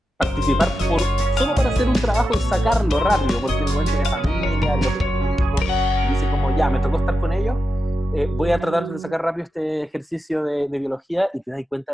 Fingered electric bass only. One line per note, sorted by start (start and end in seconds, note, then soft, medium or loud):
0.23 0.69 F#1 medium
0.80 1.42 F#1 medium
1.57 1.73 A1 medium
1.76 2.22 A1 medium
2.34 2.64 A1 medium
2.72 2.91 A1 medium
2.91 3.37 F#1 medium
3.49 4.10 F#1 medium
4.24 4.39 F#1 medium
4.44 4.89 F#1 medium
5.00 5.31 F#1 medium
5.39 5.54 F#1 medium
5.57 8.55 F#1 medium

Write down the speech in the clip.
participar por, solo para hacer un trabajo y sacarlo rápido, porque el buen tiene familia, el loco tiene hijos, y dice como, ya, me tocó estar con ellos, eh, voy a tratar de sacar rápido este ejercicio de, biología y te das cuenta